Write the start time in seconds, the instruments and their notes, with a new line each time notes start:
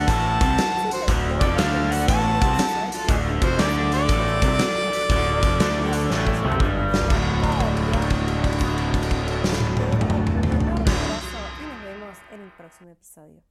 Already playing: harmonica F#5
0.08 picked electric bass A1, overdriven electric guitar A2 A3, tonewheel organ D4 F#4 A4, lead electric guitar F#5, harmonica A5, kick, closed hi-hat
0.40 picked electric bass C2, overdriven electric guitar C3 C4, tonewheel organ D4 F#4 A4, kick, closed hi-hat
0.57 tonewheel organ D4 F#4 C5, muted picked electric bass stroke, muted overdriven electric guitar stroke, snare, closed hi-hat
0.91 tonewheel organ D4 F#4 A4, lead electric guitar F#4, harmonica C5, closed hi-hat
1.07 picked electric bass D1, overdriven electric guitar D2 D3, tonewheel organ D4 F#4 B4, kick, closed hi-hat
1.39 picked electric bass F1, overdriven electric guitar F2 F3, tonewheel organ D4 F#4 A4, lead electric guitar A4, harmonica D5, kick, closed hi-hat
1.57 picked electric bass D2, overdriven electric guitar D3 D4, tonewheel organ D4 F#4 C5, lead electric guitar D5, harmonica F5, snare, closed hi-hat
1.91 tonewheel organ D4 F#4 A4, lead electric guitar D5, harmonica F#5, closed hi-hat
2.08 picked electric bass A1, overdriven electric guitar A2 A3, tonewheel organ D4 F#4 A4, lead electric guitar F#5, harmonica A5, kick, closed hi-hat
2.42 picked electric bass C2, overdriven electric guitar C3 C4, tonewheel organ D4 F#4 A4, kick, closed hi-hat
2.58 tonewheel organ D4 F#4 A4, muted picked electric bass stroke, muted overdriven electric guitar stroke, snare, closed hi-hat
2.92 tonewheel organ D4 F#4 A4, lead electric guitar F4, harmonica A4, closed hi-hat
3.09 picked electric bass D1, overdriven electric guitar D2 D3, tonewheel organ D4 F#4, kick, closed hi-hat
3.13 tonewheel organ A4
3.42 picked electric bass F1, overdriven electric guitar F2 F3, tonewheel organ D4 F#4 C5, lead electric guitar F#4, harmonica C5, kick, closed hi-hat
3.59 picked electric bass D2, overdriven electric guitar D3 D4, tonewheel organ D4 F#4 A4, lead electric guitar A4, harmonica D5, snare, closed hi-hat
3.92 tonewheel organ D4 F#4 A4, lead electric guitar A4, harmonica D5, closed hi-hat
4.09 picked electric bass A1, overdriven electric guitar A2 A3, tonewheel organ D4 F#4 A4, kick, closed hi-hat
4.42 picked electric bass C2, overdriven electric guitar C3 C4, tonewheel organ D4 F#4 A4, kick, closed hi-hat
4.59 tonewheel organ D4 F#4 A4, muted overdriven electric guitar stroke, snare, closed hi-hat
4.92 tonewheel organ D4 F#4 B4, closed hi-hat
5.09 picked electric bass D1, overdriven electric guitar D2 D3, tonewheel organ D4 F#4 A4, kick, closed hi-hat
5.42 picked electric bass F1, overdriven electric guitar F2 F3, tonewheel organ D4 F#4 A4, kick, closed hi-hat
5.60 picked electric bass D2, overdriven electric guitar D3 D4, tonewheel organ D4 F#4 A4, snare, closed hi-hat
5.92 tonewheel organ D4 F#4 A4, closed hi-hat
6.10 picked electric bass A1, overdriven electric guitar A2 A3, tonewheel organ D4 F#4 A4, snare
6.27 kick
6.44 picked electric bass C2, overdriven electric guitar C3 C4, tonewheel organ D4 F#4 A4
6.52 mid tom
6.60 picked electric bass G1, overdriven electric guitar G2 G3, tonewheel organ D4 F#4 A4, kick
6.94 tonewheel organ D4 F#4 A4, snare
7.02 floor tom
7.10 picked electric bass D1, overdriven electric guitar D2 A2, tonewheel organ D4 F#4 A4, kick, crash
7.15 overdriven electric guitar D3
7.44 kick, crash
7.52 crash
7.60 kick, crash
7.77 crash
7.93 kick, crash
8.02 crash
8.10 kick, crash
8.28 crash
8.44 kick, crash
8.53 crash
8.61 kick, crash
8.78 crash
8.94 kick, crash
9.03 crash
9.11 kick, crash
9.28 crash
9.44 snare
9.52 snare
9.60 high tom
9.77 high tom
9.92 high tom
10.01 mid tom
10.10 mid tom
10.27 mid tom
10.43 mid tom
10.52 mid tom
10.60 floor tom
10.77 floor tom
10.85 picked electric bass D1, overdriven electric guitar D2 A2, tonewheel organ D4 F#4 A4, kick, snare, crash
10.90 overdriven electric guitar D3